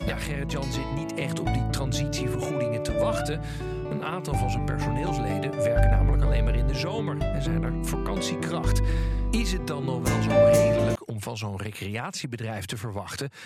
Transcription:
Already playing: E4
0.00 A1 A2 C#5
0.26 E3
0.49 B3 B4
0.62 C#4
0.73 E4 A4
0.97 C#4
1.21 E3
1.45 A1 A2 F#5
1.70 D3
1.94 D4
2.18 F#4
2.42 D4 D5
2.65 D3
2.88 A1 A2 D5
3.12 D3 F#5
3.38 D4
3.60 F#4
3.78 E5
3.85 D4
4.09 D3
4.31 G1 G2 G5
4.57 D3
4.81 D4 A5
5.05 G4 G5
5.30 D4 E5
5.53 D3 D5
5.76 G1 G2 G5
6.01 D3
6.26 D4
6.50 G4
6.74 D4
6.98 D3
7.20 G1 G2 E5
7.45 E3
7.70 B3
7.93 G4
8.16 B3 C#5
8.40 E3
8.64 G1 G2 B4
8.89 E3
9.12 B3
9.36 G4
9.59 B3
9.82 E3
10.06 A1 A2 D3 C4 F4 C5 D5 A5, shaker
10.30 C4 D4 D5
10.53 F3 D4, shaker
10.77 A3 F4, shaker
10.90 shaker

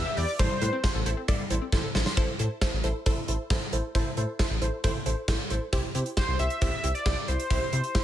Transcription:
Already playing: E4 G4 B4 E5
0.06 G4
0.17 E2 E4 G4 B4 D5 G6, open hi-hat
0.28 D6
0.39 A1 G3 E4 A4 C5, kick, closed hi-hat
0.50 G3
0.61 A2 G3 E4 A4 B4, closed hi-hat
0.73 C4
0.84 G3 E4 A4 C5, kick, snare, closed hi-hat
0.95 A1 A4
1.06 A1 E4 A4 C5, closed hi-hat
1.17 C4
1.28 A1 G3 E4 A4 D5, kick, closed hi-hat
1.39 G3
1.50 A1 G3 E4 A4 C5, closed hi-hat
1.62 C4
1.72 A1 G3 E4 A4 C5, kick, snare
1.84 A4
1.95 A1 E4 A4 C5 A6, snare
2.06 C6, snare
2.17 A1 E4 A4 C5, kick, closed hi-hat
2.39 A2 E4 A4 C5, closed hi-hat
2.61 E4 A4 C5, kick, snare, closed hi-hat
2.73 A1
2.84 A1 E4 A4 C5, closed hi-hat
3.06 A1 E4 A4 C5, kick, closed hi-hat
3.28 A1 E4 A4 C5, closed hi-hat
3.50 A1 E4 A4 C5, kick, snare, closed hi-hat
3.73 A1 E4 A4 C5, closed hi-hat
3.95 A1 E4 A4 C5, kick, closed hi-hat
4.17 A2 E4 A4 C5, closed hi-hat
4.39 E4 A4 C5, kick, snare, closed hi-hat
4.51 A1
4.62 A1 E4 A4 C5, closed hi-hat
4.84 A1 E4 A4 C5, kick, closed hi-hat
5.06 A1 E4 A4 C5, closed hi-hat
5.28 A1 E4 A4 C5, kick, snare, closed hi-hat
5.50 A1 E4 A4 C5, closed hi-hat
5.73 C2 E4 G4 C5, kick, closed hi-hat
5.95 C3 E4 G4 C5, closed hi-hat
6.06 closed hi-hat
6.17 E4 G4 C5, kick, snare
6.28 C2
6.39 C2 E4 G4 C5 E5, closed hi-hat
6.50 closed hi-hat
6.61 C2 E4 G4 C5 E5, kick, closed hi-hat
6.84 C2 E4 G4 C5, closed hi-hat
6.95 D5, closed hi-hat
7.06 C2 E4 G4 C5, kick, snare
7.28 C2 E4 G4 C5, closed hi-hat
7.40 closed hi-hat
7.50 C2 E4 G4 C5, kick, closed hi-hat
7.73 C3 E4 G4 C5, closed hi-hat
7.84 closed hi-hat
7.95 E4 G4 C5, kick, snare

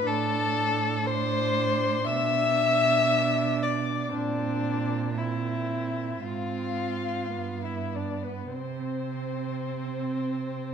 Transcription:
0.07 A2 D4 A4 A5
1.05 D4 C5 C6
2.05 B2 D4 E5 E6
3.62 D5 D6
4.12 A#2 C4 D4 D5
5.16 C4 E4 E5
6.23 G#2 C4 F4 F5
7.35 G2 B3
7.65 E4 E5
7.95 D4 D5
8.23 B3 B4
8.52 C3 C4 C5

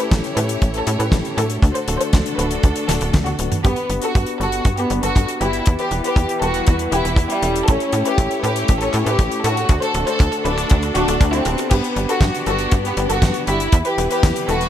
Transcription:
Already playing: A3 E4 G4 C#5
0.00 C#4 E4 G4 A4 B4
0.11 A1, kick, snare, closed hi-hat
0.24 closed hi-hat
0.37 A2 C#4 E4 G4 A4 B4, closed hi-hat
0.49 closed hi-hat
0.62 A1, kick, closed hi-hat
0.74 A4, closed hi-hat
0.87 A2 C#4 E4 G4 A4, closed hi-hat
1.00 A2 B4, closed hi-hat
1.12 A1, kick, snare, closed hi-hat
1.25 closed hi-hat
1.37 A2 A3 D4 F#4 A4, closed hi-hat
1.50 closed hi-hat
1.62 D2 D3 D4 F#4 A4, kick, closed hi-hat
1.75 C5, closed hi-hat
1.88 D1 A3 D4 F#4 A4, closed hi-hat
2.00 A3 D4 F#4 A4 C5, closed hi-hat
2.13 D2, kick, snare, closed hi-hat
2.26 closed hi-hat
2.38 D1 A3 D4 F#4 A4 B4, closed hi-hat
2.51 closed hi-hat
2.63 D2, kick, closed hi-hat
2.76 closed hi-hat
2.88 D1 A3 D4 F#4 A4, snare, closed hi-hat
3.01 D1, closed hi-hat
3.13 D2, kick, snare, closed hi-hat, high tom
3.26 F#4, closed hi-hat, high tom
3.39 D1 A3 D4 F#4 B4, closed hi-hat
3.52 closed hi-hat, mid tom
3.64 G2 G3 B3 D4 G4, kick, closed hi-hat, mid tom
3.76 closed hi-hat
3.90 G1 B3 D4 G4 B4, closed hi-hat
4.02 B3 D4 F#4 G4 A4 B4, closed hi-hat
4.15 G2, kick, closed hi-hat, mid tom
4.26 closed hi-hat
4.40 G1 B3 D4 F#4 G4 A4 B4, closed hi-hat
4.52 closed hi-hat
4.65 G2, kick, closed hi-hat, mid tom
4.77 B3 G4, closed hi-hat
4.90 G1 B3 D4 G4 B4, closed hi-hat
5.03 G1 F#4 A4, closed hi-hat
5.15 G2, kick, closed hi-hat, mid tom
5.29 closed hi-hat
5.41 G1 B3 E4 G4 B4, closed hi-hat
5.53 closed hi-hat
5.66 E2 E3 E4 B4, kick, closed hi-hat, mid tom
5.79 G4 B4, closed hi-hat
5.91 E1 B3 E4 G4 B4, closed hi-hat
6.04 B3 E4 G4 B4, closed hi-hat
6.16 E2, kick, closed hi-hat, mid tom
6.29 closed hi-hat
6.42 E1 G3 B3 E4 F#4 A4 B4, closed hi-hat
6.54 closed hi-hat
6.67 E2, kick, closed hi-hat, mid tom
6.79 closed hi-hat
6.92 E1 B3 E4 G4 B4, closed hi-hat
7.05 E1, closed hi-hat
7.16 E2, kick, closed hi-hat, mid tom
7.30 G3 E4, closed hi-hat
7.42 E1 C#4 E4 G4 A4, closed hi-hat
7.56 closed hi-hat
7.68 A1 A3 C#4 G4 A4 C#5, kick, closed hi-hat, mid tom
7.80 closed hi-hat
7.92 A2 C#4 E4 G4 A4, closed hi-hat, mid tom
8.05 C#4 E4 G4 A4 B4, closed hi-hat
8.18 A1, kick, closed hi-hat, mid tom
8.31 closed hi-hat
8.43 A2 C#4 E4 G4 A4 B4, closed hi-hat, mid tom
8.56 closed hi-hat
8.68 A1, kick, closed hi-hat, mid tom
8.81 C#4 A4, closed hi-hat
8.93 A2 C#4 E4 G4 A4, closed hi-hat, mid tom
9.06 A2 G4 B4, closed hi-hat
9.19 A1, kick, closed hi-hat, mid tom
9.32 closed hi-hat
9.44 A2 A3 D4 F#4 A4, closed hi-hat, mid tom
9.57 closed hi-hat
9.69 D2 D3 D4 F#4 A4, kick, closed hi-hat, mid tom
9.82 A4 C5, closed hi-hat, mid tom
9.94 D1 A3 D4 F#4 A4, closed hi-hat, mid tom
10.07 A3 D4 F#4 A4 C5, closed hi-hat, mid tom
10.19 D2, kick, closed hi-hat, mid tom
10.32 closed hi-hat, mid tom
10.45 D1 A3 D4 F#4 A4 B4, closed hi-hat, mid tom
10.58 closed hi-hat, mid tom
10.70 D2, kick, closed hi-hat, mid tom
10.83 closed hi-hat, mid tom
10.95 D1 A3 D4 F#4 A4, closed hi-hat, mid tom
11.08 D1, closed hi-hat, mid tom
11.21 D2, kick, closed hi-hat, mid tom
11.33 C4 E4, closed hi-hat, mid tom
11.45 D1 B3 D4 G4 B4, closed hi-hat, mid tom
11.58 closed hi-hat, mid tom
11.71 G2 B3 D4 G4, kick, closed hi-hat, crash
11.84 closed hi-hat
11.96 G1 B3 D4 G4 B4, closed hi-hat
12.09 B3 D4 F#4 G4 A4 B4, closed hi-hat
12.21 G2, kick, snare, closed hi-hat
12.35 closed hi-hat
12.46 G1 B3 D4 F#4 G4 A4 B4, closed hi-hat
12.59 closed hi-hat
12.71 G2, kick, closed hi-hat
12.85 B3 G4, closed hi-hat
12.97 G1 B3 D4 G4 B4, closed hi-hat
13.10 G1 F#4 A4, closed hi-hat
13.22 G2, kick, snare, closed hi-hat
13.34 closed hi-hat
13.47 G1 B3 D4 E4 G4 D5, closed hi-hat
13.60 closed hi-hat
13.72 E2 E3 G3 E4 B4, kick, closed hi-hat
13.85 G4 B4, closed hi-hat
13.98 E1 B3 E4 G4 B4, closed hi-hat
14.10 B3 E4 G4 B4, closed hi-hat
14.23 E2, kick, snare, closed hi-hat
14.36 closed hi-hat
14.48 E1 G3 B3 E4 F#4 A4 B4, closed hi-hat
14.61 closed hi-hat

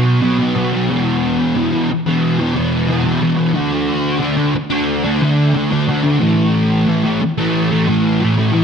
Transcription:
Already playing: B2 F#3 B3
0.21 B2 F#3 B3
0.38 F#3 B3
0.55 B2 F#3 B3
0.73 F#3 B3
0.90 E2 B2 E3
1.55 E2 B2 E3
1.72 B2 E3
1.90 muted distorted electric guitar stroke
2.06 B2 E3
2.39 B2 E3
2.54 E2 B2 E3
2.88 E2 B2 E3
3.04 B2 E3
3.21 E2 B2 E3
3.36 B2 E3
3.53 D3 A3 D4
4.19 D3 A3 D4
4.37 A3 D4
4.54 muted distorted electric guitar stroke
4.70 A3 D4
5.04 A3 D4
5.21 D3 A3 D4
5.54 D3 A3 D4
5.71 A3 D4
5.88 D3 A3 D4
6.03 A3 D4
6.19 A2 E3 A3
6.87 A2 E3 A3
7.04 E3 A3
7.21 muted distorted electric guitar stroke
7.38 E3 A3
7.70 E3 A3
7.87 A2 E3 A3
8.21 A2 E3 A3
8.37 E3 A3
8.53 A2 E3 A3

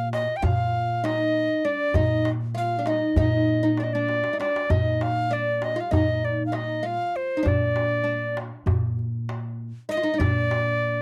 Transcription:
Already playing: A#2 F4
0.13 D#5, darbuka tek
0.36 G5
0.42 A#2 F4 F5, darbuka dum
0.75 darbuka ka
1.04 D#4 D#5, darbuka tek
1.65 D4 D5, darbuka ka
1.94 A#2 D#4 D#5, darbuka dum
2.25 darbuka tek
2.41 darbuka ka
2.55 F4 F5, darbuka ka
2.79 D4
2.86 D#4 D#5, darbuka tek
3.16 A#2 D#4 D#5, darbuka dum
3.48 darbuka ka
3.63 D#4
3.77 D4 D5, darbuka tek
3.84 D#5
3.93 D4 D5
4.09 darbuka tek
4.24 darbuka ka
4.33 D#4
4.40 D4 D5, darbuka tek
4.56 darbuka ka
4.70 A#2 D#4 D#5, darbuka dum
5.01 F5, darbuka tek
5.16 darbuka ka
5.31 D4 D5, darbuka ka
5.62 D#5, darbuka tek
5.76 F4
5.80 F5
5.91 A#2 D#4 D#5, darbuka dum
6.23 D5, darbuka ka
6.46 F5
6.52 D#4 D#5, darbuka tek
6.83 F4 F5
7.15 C5, darbuka ka
7.37 D#4
7.43 A#2 D4, darbuka dum
7.48 D5
7.76 darbuka tek
7.91 darbuka ka
8.04 D4, darbuka ka
8.37 darbuka tek
8.66 A#2, darbuka dum
8.99 darbuka ka
9.29 darbuka tek
9.89 D#4 D#5, darbuka ka
9.97 F4
10.03 D#4
10.14 D#4
10.18 A#2 D4 D5, darbuka dum
10.51 darbuka tek
10.67 darbuka ka
10.82 darbuka ka

